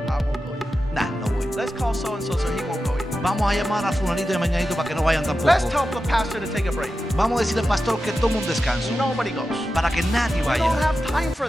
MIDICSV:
0, 0, Header, 1, 8, 480
1, 0, Start_track
1, 0, Key_signature, 0, "major"
1, 0, Tempo, 530973
1, 1142, Time_signature, 4, 2, 24, 8
1, 10249, End_track
2, 0, Start_track
2, 0, Title_t, "Soft synth lead"
2, 0, Program_c, 0, 80
2, 0, Note_on_c, 0, 74, 109
2, 904, Note_off_c, 0, 74, 0
2, 1149, Note_on_c, 0, 67, 102
2, 2069, Note_off_c, 0, 67, 0
2, 2111, Note_on_c, 0, 69, 99
2, 2330, Note_off_c, 0, 69, 0
2, 2350, Note_on_c, 0, 71, 104
2, 2414, Note_on_c, 0, 69, 88
2, 2427, Note_off_c, 0, 71, 0
2, 2485, Note_on_c, 0, 71, 106
2, 2498, Note_off_c, 0, 69, 0
2, 2963, Note_on_c, 0, 74, 116
2, 2977, Note_off_c, 0, 71, 0
2, 4752, Note_on_c, 0, 72, 119
2, 4766, Note_off_c, 0, 74, 0
2, 5475, Note_on_c, 0, 70, 100
2, 5488, Note_off_c, 0, 72, 0
2, 5948, Note_off_c, 0, 70, 0
2, 5954, Note_on_c, 0, 67, 97
2, 6395, Note_off_c, 0, 67, 0
2, 6432, Note_on_c, 0, 67, 94
2, 6911, Note_on_c, 0, 74, 107
2, 6924, Note_off_c, 0, 67, 0
2, 7146, Note_off_c, 0, 74, 0
2, 7152, Note_on_c, 0, 72, 100
2, 8551, Note_off_c, 0, 72, 0
2, 9310, Note_on_c, 0, 74, 106
2, 9551, Note_on_c, 0, 72, 102
2, 9565, Note_off_c, 0, 74, 0
2, 10249, Note_off_c, 0, 72, 0
2, 10249, End_track
3, 0, Start_track
3, 0, Title_t, "Synth keys"
3, 0, Program_c, 1, 88
3, 0, Control_c, 1, 64, 127
3, 0, Note_on_c, 1, 46, 71
3, 0, Note_on_c, 1, 57, 64
3, 0, Note_on_c, 1, 60, 68
3, 0, Note_on_c, 1, 62, 68
3, 0, Note_on_c, 1, 65, 81
3, 897, Note_off_c, 1, 46, 0
3, 897, Note_on_c, 1, 46, 86
3, 900, Note_off_c, 1, 57, 0
3, 900, Note_on_c, 1, 57, 81
3, 906, Note_off_c, 1, 60, 0
3, 906, Note_on_c, 1, 60, 81
3, 911, Note_off_c, 1, 62, 0
3, 911, Note_on_c, 1, 62, 80
3, 917, Note_off_c, 1, 65, 0
3, 917, Note_on_c, 1, 65, 96
3, 1096, Note_off_c, 1, 46, 0
3, 1098, Note_off_c, 1, 57, 0
3, 1101, Note_off_c, 1, 60, 0
3, 1103, Note_off_c, 1, 62, 0
3, 1106, Note_off_c, 1, 65, 0
3, 1137, Note_on_c, 1, 48, 70
3, 1142, Note_on_c, 1, 55, 64
3, 1147, Note_on_c, 1, 59, 66
3, 1153, Note_on_c, 1, 62, 64
3, 1155, Control_c, 1, 64, 0
3, 1157, Note_on_c, 1, 64, 79
3, 1325, Control_c, 1, 64, 127
3, 1912, Note_off_c, 1, 48, 0
3, 1914, Note_off_c, 1, 55, 0
3, 1917, Note_off_c, 1, 59, 0
3, 1920, Note_off_c, 1, 62, 0
3, 1922, Note_off_c, 1, 64, 0
3, 2818, Note_on_c, 1, 48, 75
3, 2823, Note_on_c, 1, 55, 68
3, 2828, Note_on_c, 1, 59, 71
3, 2833, Note_on_c, 1, 62, 70
3, 2839, Note_on_c, 1, 67, 82
3, 3017, Note_off_c, 1, 48, 0
3, 3019, Note_off_c, 1, 55, 0
3, 3022, Note_off_c, 1, 59, 0
3, 3024, Note_off_c, 1, 62, 0
3, 3027, Note_off_c, 1, 67, 0
3, 3058, Note_on_c, 1, 48, 74
3, 3064, Note_on_c, 1, 55, 65
3, 3068, Note_on_c, 1, 59, 66
3, 3073, Note_on_c, 1, 62, 65
3, 3078, Note_on_c, 1, 63, 65
3, 3133, Note_off_c, 1, 63, 0
3, 3136, Note_on_c, 1, 64, 79
3, 3833, Note_off_c, 1, 48, 0
3, 3836, Note_off_c, 1, 55, 0
3, 3838, Note_off_c, 1, 59, 0
3, 3840, Note_off_c, 1, 62, 0
3, 3872, Note_off_c, 1, 64, 0
3, 4739, Note_on_c, 1, 39, 82
3, 4744, Note_on_c, 1, 54, 58
3, 4749, Note_on_c, 1, 58, 69
3, 4753, Control_c, 1, 64, 0
3, 4753, Note_on_c, 1, 62, 72
3, 4758, Note_on_c, 1, 65, 88
3, 4802, Note_on_c, 1, 55, 69
3, 4806, Note_off_c, 1, 54, 0
3, 4908, Control_c, 1, 64, 127
3, 5513, Note_off_c, 1, 39, 0
3, 5518, Note_off_c, 1, 58, 0
3, 5520, Note_off_c, 1, 62, 0
3, 5523, Note_off_c, 1, 65, 0
3, 5545, Note_off_c, 1, 55, 0
3, 6660, Note_on_c, 1, 39, 74
3, 6664, Note_on_c, 1, 55, 68
3, 6669, Note_on_c, 1, 58, 67
3, 6675, Note_on_c, 1, 62, 69
3, 6680, Note_on_c, 1, 65, 84
3, 6858, Note_off_c, 1, 39, 0
3, 6860, Note_off_c, 1, 55, 0
3, 6862, Note_off_c, 1, 58, 0
3, 6865, Note_off_c, 1, 62, 0
3, 6868, Note_off_c, 1, 65, 0
3, 6898, Note_on_c, 1, 46, 75
3, 6904, Note_on_c, 1, 57, 65
3, 6909, Note_on_c, 1, 60, 67
3, 6914, Note_on_c, 1, 61, 53
3, 6915, Control_c, 1, 64, 0
3, 6918, Note_on_c, 1, 65, 83
3, 6971, Note_off_c, 1, 61, 0
3, 6972, Note_on_c, 1, 62, 68
3, 7051, Control_c, 1, 64, 127
3, 7673, Note_off_c, 1, 46, 0
3, 7676, Note_off_c, 1, 57, 0
3, 7678, Note_off_c, 1, 60, 0
3, 7683, Note_off_c, 1, 65, 0
3, 7710, Note_off_c, 1, 62, 0
3, 8578, Note_on_c, 1, 46, 86
3, 8583, Note_on_c, 1, 57, 77
3, 8588, Note_on_c, 1, 60, 78
3, 8594, Note_on_c, 1, 62, 79
3, 8598, Note_on_c, 1, 67, 96
3, 8777, Note_off_c, 1, 46, 0
3, 8779, Note_off_c, 1, 57, 0
3, 8782, Note_off_c, 1, 60, 0
3, 8784, Note_off_c, 1, 62, 0
3, 8787, Note_off_c, 1, 67, 0
3, 8817, Note_on_c, 1, 59, 92
3, 8824, Note_on_c, 1, 62, 79
3, 8830, Note_on_c, 1, 64, 78
3, 8835, Control_c, 1, 64, 0
3, 8837, Note_on_c, 1, 67, 96
3, 8984, Control_c, 1, 64, 127
3, 9592, Note_off_c, 1, 59, 0
3, 9596, Note_off_c, 1, 62, 0
3, 9599, Note_off_c, 1, 64, 0
3, 9602, Note_off_c, 1, 67, 0
3, 10019, Note_on_c, 1, 59, 76
3, 10026, Note_on_c, 1, 62, 70
3, 10033, Note_on_c, 1, 64, 69
3, 10040, Note_on_c, 1, 69, 82
3, 10249, Note_off_c, 1, 59, 0
3, 10249, Note_off_c, 1, 62, 0
3, 10249, Note_off_c, 1, 64, 0
3, 10249, Note_off_c, 1, 69, 0
3, 10249, End_track
4, 0, Start_track
4, 0, Title_t, "String machine"
4, 0, Program_c, 2, 50
4, 0, Note_on_c, 2, 46, 74
4, 0, Note_on_c, 2, 48, 81
4, 0, Note_on_c, 2, 62, 76
4, 0, Note_on_c, 2, 69, 89
4, 1122, Note_off_c, 2, 46, 0
4, 1122, Note_off_c, 2, 69, 0
4, 1139, Note_on_c, 2, 64, 85
4, 1141, Note_on_c, 2, 59, 71
4, 4704, Note_off_c, 2, 64, 0
4, 4705, Note_off_c, 2, 48, 0
4, 4705, Note_off_c, 2, 59, 0
4, 4706, Note_off_c, 2, 62, 0
4, 4739, Note_on_c, 2, 55, 78
4, 4739, Note_on_c, 2, 62, 77
4, 4741, Note_on_c, 2, 51, 79
4, 4741, Note_on_c, 2, 65, 86
4, 6879, Note_off_c, 2, 55, 0
4, 6879, Note_off_c, 2, 62, 0
4, 6880, Note_off_c, 2, 51, 0
4, 6880, Note_off_c, 2, 65, 0
4, 6902, Note_on_c, 2, 62, 87
4, 6903, Note_on_c, 2, 46, 80
4, 6904, Note_on_c, 2, 57, 72
4, 6904, Note_on_c, 2, 60, 68
4, 8803, Note_off_c, 2, 46, 0
4, 8803, Note_off_c, 2, 62, 0
4, 8804, Note_off_c, 2, 57, 0
4, 8804, Note_off_c, 2, 60, 0
4, 8822, Note_on_c, 2, 48, 83
4, 8823, Note_on_c, 2, 47, 77
4, 8823, Note_on_c, 2, 64, 88
4, 8824, Note_on_c, 2, 62, 76
4, 10249, Note_off_c, 2, 47, 0
4, 10249, Note_off_c, 2, 48, 0
4, 10249, Note_off_c, 2, 62, 0
4, 10249, Note_off_c, 2, 64, 0
4, 10249, End_track
5, 0, Start_track
5, 0, Title_t, "Log drum bass"
5, 0, Program_c, 3, 39
5, 8821, Note_on_c, 3, 36, 117
5, 9046, Note_off_c, 3, 36, 0
5, 9061, Note_on_c, 3, 36, 103
5, 9511, Note_off_c, 3, 36, 0
5, 9542, Note_on_c, 3, 36, 99
5, 9890, Note_off_c, 3, 36, 0
5, 10023, Note_on_c, 3, 33, 88
5, 10249, Note_off_c, 3, 33, 0
5, 10249, End_track
6, 0, Start_track
6, 0, Title_t, "Downlifter"
6, 0, Program_c, 4, 103
6, 8821, Note_on_c, 4, 60, 82
6, 10249, Note_off_c, 4, 60, 0
6, 10249, End_track
7, 0, Start_track
7, 0, Title_t, "Riser"
7, 0, Program_c, 5, 103
7, 4981, Note_on_c, 5, 60, 81
7, 7861, Note_off_c, 5, 60, 0
7, 10249, End_track
8, 0, Start_track
8, 0, Title_t, "Drums"
8, 74, Note_on_c, 9, 63, 70
8, 75, Note_on_c, 9, 36, 104
8, 164, Note_off_c, 9, 63, 0
8, 165, Note_off_c, 9, 36, 0
8, 180, Note_on_c, 9, 36, 113
8, 270, Note_off_c, 9, 36, 0
8, 312, Note_on_c, 9, 37, 92
8, 318, Note_on_c, 9, 63, 77
8, 402, Note_off_c, 9, 37, 0
8, 408, Note_off_c, 9, 63, 0
8, 423, Note_on_c, 9, 63, 62
8, 513, Note_off_c, 9, 63, 0
8, 553, Note_on_c, 9, 37, 101
8, 644, Note_off_c, 9, 37, 0
8, 661, Note_on_c, 9, 36, 89
8, 751, Note_off_c, 9, 36, 0
8, 910, Note_on_c, 9, 63, 67
8, 910, Note_on_c, 9, 64, 68
8, 1000, Note_off_c, 9, 63, 0
8, 1000, Note_off_c, 9, 64, 0
8, 1141, Note_on_c, 9, 82, 76
8, 1142, Note_on_c, 9, 36, 111
8, 1232, Note_off_c, 9, 36, 0
8, 1232, Note_off_c, 9, 82, 0
8, 1274, Note_on_c, 9, 82, 54
8, 1365, Note_off_c, 9, 82, 0
8, 1378, Note_on_c, 9, 82, 86
8, 1468, Note_off_c, 9, 82, 0
8, 1512, Note_on_c, 9, 63, 69
8, 1513, Note_on_c, 9, 82, 49
8, 1515, Note_on_c, 9, 37, 94
8, 1602, Note_off_c, 9, 63, 0
8, 1603, Note_off_c, 9, 82, 0
8, 1605, Note_off_c, 9, 37, 0
8, 1623, Note_on_c, 9, 36, 84
8, 1623, Note_on_c, 9, 82, 74
8, 1629, Note_on_c, 9, 64, 63
8, 1713, Note_off_c, 9, 36, 0
8, 1713, Note_off_c, 9, 82, 0
8, 1720, Note_off_c, 9, 64, 0
8, 1753, Note_on_c, 9, 82, 65
8, 1756, Note_on_c, 9, 63, 74
8, 1843, Note_off_c, 9, 82, 0
8, 1846, Note_off_c, 9, 63, 0
8, 1861, Note_on_c, 9, 82, 92
8, 1865, Note_on_c, 9, 37, 92
8, 1951, Note_off_c, 9, 82, 0
8, 1956, Note_off_c, 9, 37, 0
8, 1991, Note_on_c, 9, 63, 74
8, 1993, Note_on_c, 9, 82, 51
8, 2082, Note_off_c, 9, 63, 0
8, 2084, Note_off_c, 9, 82, 0
8, 2100, Note_on_c, 9, 36, 107
8, 2100, Note_on_c, 9, 82, 79
8, 2190, Note_off_c, 9, 36, 0
8, 2190, Note_off_c, 9, 82, 0
8, 2229, Note_on_c, 9, 82, 58
8, 2237, Note_on_c, 9, 63, 76
8, 2319, Note_off_c, 9, 82, 0
8, 2328, Note_off_c, 9, 63, 0
8, 2336, Note_on_c, 9, 82, 97
8, 2339, Note_on_c, 9, 37, 98
8, 2342, Note_on_c, 9, 63, 60
8, 2426, Note_off_c, 9, 82, 0
8, 2429, Note_off_c, 9, 37, 0
8, 2432, Note_off_c, 9, 63, 0
8, 2469, Note_on_c, 9, 82, 55
8, 2559, Note_off_c, 9, 82, 0
8, 2580, Note_on_c, 9, 36, 85
8, 2581, Note_on_c, 9, 82, 80
8, 2671, Note_off_c, 9, 36, 0
8, 2672, Note_off_c, 9, 82, 0
8, 2711, Note_on_c, 9, 37, 91
8, 2712, Note_on_c, 9, 82, 52
8, 2802, Note_off_c, 9, 37, 0
8, 2802, Note_off_c, 9, 82, 0
8, 2821, Note_on_c, 9, 82, 98
8, 2827, Note_on_c, 9, 63, 71
8, 2827, Note_on_c, 9, 64, 70
8, 2912, Note_off_c, 9, 82, 0
8, 2918, Note_off_c, 9, 63, 0
8, 2918, Note_off_c, 9, 64, 0
8, 2954, Note_on_c, 9, 82, 67
8, 3044, Note_off_c, 9, 82, 0
8, 3061, Note_on_c, 9, 36, 111
8, 3061, Note_on_c, 9, 82, 76
8, 3152, Note_off_c, 9, 36, 0
8, 3152, Note_off_c, 9, 82, 0
8, 3194, Note_on_c, 9, 82, 53
8, 3284, Note_off_c, 9, 82, 0
8, 3297, Note_on_c, 9, 82, 80
8, 3302, Note_on_c, 9, 37, 89
8, 3388, Note_off_c, 9, 82, 0
8, 3392, Note_off_c, 9, 37, 0
8, 3431, Note_on_c, 9, 63, 70
8, 3432, Note_on_c, 9, 82, 49
8, 3522, Note_off_c, 9, 63, 0
8, 3522, Note_off_c, 9, 82, 0
8, 3543, Note_on_c, 9, 36, 86
8, 3544, Note_on_c, 9, 82, 74
8, 3551, Note_on_c, 9, 64, 64
8, 3633, Note_off_c, 9, 36, 0
8, 3634, Note_off_c, 9, 82, 0
8, 3642, Note_off_c, 9, 64, 0
8, 3674, Note_on_c, 9, 82, 64
8, 3677, Note_on_c, 9, 63, 72
8, 3764, Note_off_c, 9, 82, 0
8, 3768, Note_off_c, 9, 63, 0
8, 3779, Note_on_c, 9, 82, 89
8, 3869, Note_off_c, 9, 82, 0
8, 3914, Note_on_c, 9, 63, 74
8, 3915, Note_on_c, 9, 82, 52
8, 4004, Note_off_c, 9, 63, 0
8, 4006, Note_off_c, 9, 82, 0
8, 4021, Note_on_c, 9, 36, 115
8, 4022, Note_on_c, 9, 82, 81
8, 4111, Note_off_c, 9, 36, 0
8, 4112, Note_off_c, 9, 82, 0
8, 4152, Note_on_c, 9, 82, 55
8, 4159, Note_on_c, 9, 63, 77
8, 4243, Note_off_c, 9, 82, 0
8, 4250, Note_off_c, 9, 63, 0
8, 4262, Note_on_c, 9, 63, 60
8, 4262, Note_on_c, 9, 82, 103
8, 4352, Note_off_c, 9, 82, 0
8, 4353, Note_off_c, 9, 63, 0
8, 4393, Note_on_c, 9, 82, 51
8, 4396, Note_on_c, 9, 37, 104
8, 4484, Note_off_c, 9, 82, 0
8, 4486, Note_off_c, 9, 37, 0
8, 4501, Note_on_c, 9, 36, 89
8, 4504, Note_on_c, 9, 82, 79
8, 4592, Note_off_c, 9, 36, 0
8, 4594, Note_off_c, 9, 82, 0
8, 4634, Note_on_c, 9, 82, 54
8, 4724, Note_off_c, 9, 82, 0
8, 4741, Note_on_c, 9, 82, 99
8, 4750, Note_on_c, 9, 63, 69
8, 4750, Note_on_c, 9, 64, 71
8, 4831, Note_off_c, 9, 82, 0
8, 4840, Note_off_c, 9, 63, 0
8, 4840, Note_off_c, 9, 64, 0
8, 4874, Note_on_c, 9, 82, 64
8, 4965, Note_off_c, 9, 82, 0
8, 4982, Note_on_c, 9, 36, 107
8, 4982, Note_on_c, 9, 82, 76
8, 5073, Note_off_c, 9, 36, 0
8, 5073, Note_off_c, 9, 82, 0
8, 5114, Note_on_c, 9, 82, 54
8, 5205, Note_off_c, 9, 82, 0
8, 5220, Note_on_c, 9, 82, 86
8, 5310, Note_off_c, 9, 82, 0
8, 5352, Note_on_c, 9, 63, 72
8, 5354, Note_on_c, 9, 82, 47
8, 5356, Note_on_c, 9, 37, 89
8, 5442, Note_off_c, 9, 63, 0
8, 5445, Note_off_c, 9, 82, 0
8, 5446, Note_off_c, 9, 37, 0
8, 5464, Note_on_c, 9, 36, 86
8, 5465, Note_on_c, 9, 82, 73
8, 5469, Note_on_c, 9, 64, 66
8, 5554, Note_off_c, 9, 36, 0
8, 5555, Note_off_c, 9, 82, 0
8, 5559, Note_off_c, 9, 64, 0
8, 5594, Note_on_c, 9, 82, 65
8, 5596, Note_on_c, 9, 63, 76
8, 5684, Note_off_c, 9, 82, 0
8, 5686, Note_off_c, 9, 63, 0
8, 5703, Note_on_c, 9, 82, 85
8, 5708, Note_on_c, 9, 37, 97
8, 5793, Note_off_c, 9, 82, 0
8, 5798, Note_off_c, 9, 37, 0
8, 5833, Note_on_c, 9, 63, 74
8, 5836, Note_on_c, 9, 82, 53
8, 5924, Note_off_c, 9, 63, 0
8, 5926, Note_off_c, 9, 82, 0
8, 5942, Note_on_c, 9, 36, 112
8, 5943, Note_on_c, 9, 82, 85
8, 6032, Note_off_c, 9, 36, 0
8, 6034, Note_off_c, 9, 82, 0
8, 6073, Note_on_c, 9, 82, 59
8, 6078, Note_on_c, 9, 63, 75
8, 6163, Note_off_c, 9, 82, 0
8, 6169, Note_off_c, 9, 63, 0
8, 6180, Note_on_c, 9, 82, 98
8, 6181, Note_on_c, 9, 63, 65
8, 6183, Note_on_c, 9, 37, 92
8, 6270, Note_off_c, 9, 82, 0
8, 6272, Note_off_c, 9, 63, 0
8, 6273, Note_off_c, 9, 37, 0
8, 6311, Note_on_c, 9, 82, 52
8, 6401, Note_off_c, 9, 82, 0
8, 6421, Note_on_c, 9, 36, 89
8, 6422, Note_on_c, 9, 82, 80
8, 6511, Note_off_c, 9, 36, 0
8, 6513, Note_off_c, 9, 82, 0
8, 6551, Note_on_c, 9, 37, 94
8, 6552, Note_on_c, 9, 82, 53
8, 6642, Note_off_c, 9, 37, 0
8, 6642, Note_off_c, 9, 82, 0
8, 6659, Note_on_c, 9, 82, 97
8, 6667, Note_on_c, 9, 63, 69
8, 6667, Note_on_c, 9, 64, 73
8, 6750, Note_off_c, 9, 82, 0
8, 6758, Note_off_c, 9, 63, 0
8, 6758, Note_off_c, 9, 64, 0
8, 6794, Note_on_c, 9, 82, 66
8, 6884, Note_off_c, 9, 82, 0
8, 6903, Note_on_c, 9, 36, 108
8, 6903, Note_on_c, 9, 82, 78
8, 6993, Note_off_c, 9, 36, 0
8, 6993, Note_off_c, 9, 82, 0
8, 7035, Note_on_c, 9, 82, 54
8, 7125, Note_off_c, 9, 82, 0
8, 7137, Note_on_c, 9, 82, 88
8, 7142, Note_on_c, 9, 37, 91
8, 7228, Note_off_c, 9, 82, 0
8, 7232, Note_off_c, 9, 37, 0
8, 7271, Note_on_c, 9, 63, 71
8, 7272, Note_on_c, 9, 82, 48
8, 7361, Note_off_c, 9, 63, 0
8, 7363, Note_off_c, 9, 82, 0
8, 7383, Note_on_c, 9, 36, 84
8, 7383, Note_on_c, 9, 82, 71
8, 7388, Note_on_c, 9, 64, 62
8, 7473, Note_off_c, 9, 82, 0
8, 7474, Note_off_c, 9, 36, 0
8, 7479, Note_off_c, 9, 64, 0
8, 7512, Note_on_c, 9, 82, 61
8, 7514, Note_on_c, 9, 63, 75
8, 7602, Note_off_c, 9, 82, 0
8, 7605, Note_off_c, 9, 63, 0
8, 7618, Note_on_c, 9, 82, 88
8, 7709, Note_off_c, 9, 82, 0
8, 7751, Note_on_c, 9, 63, 74
8, 7751, Note_on_c, 9, 82, 54
8, 7755, Note_on_c, 9, 36, 99
8, 7841, Note_off_c, 9, 63, 0
8, 7842, Note_off_c, 9, 82, 0
8, 7845, Note_off_c, 9, 36, 0
8, 8820, Note_on_c, 9, 82, 78
8, 8821, Note_on_c, 9, 36, 116
8, 8910, Note_off_c, 9, 82, 0
8, 8912, Note_off_c, 9, 36, 0
8, 8951, Note_on_c, 9, 82, 56
8, 9041, Note_off_c, 9, 82, 0
8, 9056, Note_on_c, 9, 46, 52
8, 9056, Note_on_c, 9, 82, 91
8, 9146, Note_off_c, 9, 46, 0
8, 9146, Note_off_c, 9, 82, 0
8, 9190, Note_on_c, 9, 63, 78
8, 9192, Note_on_c, 9, 82, 51
8, 9194, Note_on_c, 9, 37, 96
8, 9280, Note_off_c, 9, 63, 0
8, 9282, Note_off_c, 9, 82, 0
8, 9284, Note_off_c, 9, 37, 0
8, 9302, Note_on_c, 9, 36, 86
8, 9303, Note_on_c, 9, 82, 75
8, 9307, Note_on_c, 9, 64, 65
8, 9393, Note_off_c, 9, 36, 0
8, 9393, Note_off_c, 9, 82, 0
8, 9398, Note_off_c, 9, 64, 0
8, 9431, Note_on_c, 9, 82, 69
8, 9432, Note_on_c, 9, 63, 75
8, 9522, Note_off_c, 9, 82, 0
8, 9523, Note_off_c, 9, 63, 0
8, 9540, Note_on_c, 9, 46, 55
8, 9540, Note_on_c, 9, 82, 97
8, 9545, Note_on_c, 9, 37, 94
8, 9631, Note_off_c, 9, 46, 0
8, 9631, Note_off_c, 9, 82, 0
8, 9635, Note_off_c, 9, 37, 0
8, 9670, Note_on_c, 9, 63, 75
8, 9673, Note_on_c, 9, 82, 55
8, 9760, Note_off_c, 9, 63, 0
8, 9763, Note_off_c, 9, 82, 0
8, 9780, Note_on_c, 9, 36, 112
8, 9781, Note_on_c, 9, 82, 82
8, 9871, Note_off_c, 9, 36, 0
8, 9871, Note_off_c, 9, 82, 0
8, 9910, Note_on_c, 9, 82, 58
8, 9916, Note_on_c, 9, 63, 79
8, 10000, Note_off_c, 9, 82, 0
8, 10006, Note_off_c, 9, 63, 0
8, 10019, Note_on_c, 9, 63, 61
8, 10020, Note_on_c, 9, 46, 63
8, 10020, Note_on_c, 9, 82, 107
8, 10023, Note_on_c, 9, 37, 98
8, 10109, Note_off_c, 9, 63, 0
8, 10110, Note_off_c, 9, 46, 0
8, 10110, Note_off_c, 9, 82, 0
8, 10113, Note_off_c, 9, 37, 0
8, 10152, Note_on_c, 9, 82, 56
8, 10242, Note_off_c, 9, 82, 0
8, 10249, End_track
0, 0, End_of_file